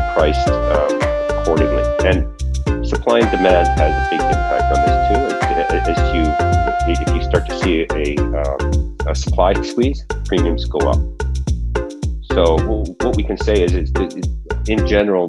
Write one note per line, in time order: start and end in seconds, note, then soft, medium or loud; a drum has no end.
0.00 0.34 F5 loud
0.19 0.40 C2 loud
0.19 cross-stick medium
0.19 shaker medium
0.34 0.48 F5 medium
0.34 shaker medium
0.46 0.79 A#1 loud
0.46 0.63 D4 medium
0.46 0.63 F4 medium
0.46 0.63 G#4 medium
0.46 0.63 C5 loud
0.46 0.61 D5 loud
0.46 kick loud
0.46 shaker medium
0.62 0.76 D5 medium
0.74 1.01 C5 medium
0.74 cross-stick loud
0.74 shaker medium
0.89 1.03 D4 medium
0.89 1.03 F4 medium
0.89 1.04 G#4 medium
0.89 1.04 C5 medium
0.89 shaker medium
1.01 1.53 D5 medium
1.01 kick medium
1.01 clap loud
1.01 shaker medium
1.29 1.50 G#1 medium
1.29 cross-stick loud
1.29 shaker medium
1.45 shaker medium
1.57 1.89 A#1 loud
1.57 1.73 D4 loud
1.57 1.73 F4 medium
1.57 1.73 G#4 medium
1.57 1.74 C5 loud
1.57 2.08 D5 medium
1.57 kick loud
1.57 shaker medium
1.84 shaker soft
1.99 2.21 D2 medium
1.99 2.13 D4 medium
1.99 2.14 F4 medium
1.99 2.14 G#4 medium
1.99 2.14 C5 medium
1.99 cross-stick loud
1.99 shaker medium
2.12 kick loud
2.12 shaker medium
2.39 2.60 C2 loud
2.39 shaker medium
2.54 shaker medium
2.67 2.99 A#1 loud
2.67 2.83 D4 medium
2.67 2.83 F4 medium
2.67 2.84 G#4 medium
2.67 2.84 C5 loud
2.67 kick loud
2.67 shaker medium
2.95 cross-stick loud
2.95 shaker medium
3.09 3.46 D4 medium
3.09 3.46 F4 medium
3.09 3.46 G#4 medium
3.09 3.47 C5 medium
3.09 shaker medium
3.22 3.73 G5 loud
3.22 kick medium
3.22 clap medium
3.22 shaker medium
3.49 4.03 C2 loud
3.49 3.75 C4 medium
3.49 3.75 F4 medium
3.49 3.75 G4 medium
3.49 3.75 C5 medium
3.49 cross-stick loud
3.49 shaker medium
3.65 shaker medium
3.77 3.93 C4 medium
3.77 3.94 F4 medium
3.77 3.94 G4 medium
3.77 3.94 C5 loud
3.77 4.34 G5 loud
3.77 kick loud
3.77 shaker medium
4.04 shaker soft
4.19 4.41 G1 medium
4.19 4.34 C4 medium
4.19 4.34 F4 medium
4.19 4.34 G4 medium
4.19 4.34 C5 medium
4.19 cross-stick medium
4.19 shaker medium
4.32 4.74 F5 loud
4.32 kick loud
4.32 shaker medium
4.59 4.81 C2 loud
4.59 cross-stick medium
4.59 shaker medium
4.75 5.44 F5 loud
4.75 shaker medium
4.87 5.20 C2 loud
4.87 5.03 C4 medium
4.87 5.04 F4 medium
4.87 5.04 G4 medium
4.87 5.04 C5 loud
4.87 kick loud
4.87 shaker medium
5.15 cross-stick loud
5.15 shaker medium
5.29 5.44 C4 medium
5.29 5.44 F4 medium
5.29 5.44 G4 medium
5.29 5.44 C5 medium
5.29 shaker medium
5.42 5.86 G5 loud
5.42 kick medium
5.42 clap medium
5.42 shaker medium
5.69 5.91 A#1 loud
5.69 cross-stick loud
5.69 shaker medium
5.85 7.62 F5 loud
5.85 shaker medium
5.97 6.30 C2 loud
5.97 6.14 C4 medium
5.97 6.14 F4 medium
5.97 6.14 G4 medium
5.97 6.14 C5 loud
5.97 kick loud
5.97 shaker medium
6.24 shaker soft
6.39 6.61 F2 medium
6.39 6.54 C4 medium
6.39 6.54 F4 medium
6.39 6.54 G4 medium
6.39 6.54 C5 medium
6.39 cross-stick loud
6.39 shaker medium
6.52 kick loud
6.52 shaker medium
6.67 cross-stick medium
6.80 7.01 C2 medium
6.80 shaker medium
6.95 shaker medium
7.07 7.40 C2 loud
7.07 7.24 C4 medium
7.07 7.24 F4 medium
7.07 7.24 G4 medium
7.07 7.24 C5 loud
7.07 kick loud
7.07 shaker medium
7.35 kick loud
7.35 cross-stick loud
7.35 open hi-hat medium
7.35 shaker medium
7.50 7.87 C4 medium
7.50 7.87 F4 medium
7.50 7.87 G4 medium
7.50 7.87 C5 medium
7.50 shaker medium
7.62 kick medium
7.62 clap medium
7.62 shaker medium
7.90 8.11 G#1 medium
7.90 8.15 C4 medium
7.90 8.15 F4 medium
7.90 8.15 G4 medium
7.90 8.15 C5 medium
7.90 cross-stick loud
7.90 shaker medium
8.05 shaker medium
8.17 8.50 A#1 loud
8.17 8.34 D4 medium
8.17 8.34 F4 medium
8.17 8.34 G#4 medium
8.17 8.34 C5 loud
8.17 kick loud
8.17 shaker medium
8.44 shaker soft
8.59 8.81 D2 medium
8.59 8.74 D4 medium
8.59 8.74 F4 medium
8.59 8.74 G#4 medium
8.59 8.74 C5 medium
8.59 cross-stick medium
8.59 shaker medium
8.72 kick loud
8.72 shaker medium
9.00 9.21 C2 medium
9.00 cross-stick medium
9.00 shaker medium
9.15 shaker medium
9.27 9.60 A#1 loud
9.27 kick loud
9.27 shaker medium
9.55 9.71 D4 medium
9.55 9.72 F4 medium
9.55 9.72 G#4 medium
9.55 9.72 C5 medium
9.55 cross-stick loud
9.55 shaker medium
9.70 shaker medium
9.82 kick medium
9.82 shaker medium
10.10 10.31 G#1 medium
10.10 cross-stick loud
10.10 shaker medium
10.25 shaker medium
10.37 10.70 A#1 loud
10.37 10.54 D4 medium
10.37 10.54 F4 medium
10.37 10.54 G#4 medium
10.37 10.54 C5 loud
10.37 kick loud
10.37 shaker medium
10.65 shaker soft
10.80 11.01 D2 medium
10.80 10.94 D4 medium
10.80 10.94 F4 medium
10.80 10.94 G#4 medium
10.80 10.95 C5 medium
10.80 cross-stick medium
10.80 shaker medium
10.93 kick loud
10.93 shaker medium
11.20 11.41 C2 medium
11.20 cross-stick medium
11.20 shaker medium
11.35 shaker medium
11.47 11.80 A#1 loud
11.47 kick loud
11.47 shaker medium
11.75 11.92 D4 medium
11.75 11.92 F4 medium
11.75 11.92 G#4 medium
11.75 11.92 C5 medium
11.75 cross-stick loud
11.75 shaker medium
11.90 shaker medium
12.02 kick medium
12.02 shaker medium
12.30 12.84 C2 loud
12.30 12.56 C4 loud
12.30 12.56 F4 medium
12.30 12.56 G4 medium
12.30 12.56 C5 loud
12.30 cross-stick medium
12.30 shaker medium
12.46 shaker medium
12.57 12.74 C4 medium
12.57 12.74 F4 medium
12.57 12.74 G4 medium
12.57 12.74 C5 loud
12.57 kick loud
12.57 shaker medium
12.85 shaker soft
13.00 13.21 G1 medium
13.00 13.14 C4 medium
13.00 13.14 F4 medium
13.00 13.15 G4 medium
13.00 13.15 C5 medium
13.00 cross-stick medium
13.00 shaker medium
13.13 kick loud
13.13 shaker medium
13.40 13.61 C2 medium
13.40 cross-stick medium
13.40 shaker medium
13.55 shaker medium
13.68 14.00 C2 loud
13.68 kick loud
13.68 shaker medium
13.95 14.12 C4 medium
13.95 14.12 F4 medium
13.95 14.12 G4 medium
13.95 14.12 C5 medium
13.95 cross-stick loud
13.95 shaker medium
14.10 shaker medium
14.23 kick medium
14.23 shaker medium
14.50 14.71 A#1 medium
14.50 cross-stick loud
14.50 shaker medium
14.66 shaker medium
14.77 15.00 C2 loud
14.77 14.94 C4 medium
14.77 14.94 F4 medium
14.77 14.94 G4 medium
14.77 14.95 C5 loud
14.77 kick loud
14.77 shaker medium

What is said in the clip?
priced um, accordingly. And supply and demand has a big impact on this too. As, as you, if you start to see a, uh, a supply squeeze, premiums go up. So what we can say is, is that in general,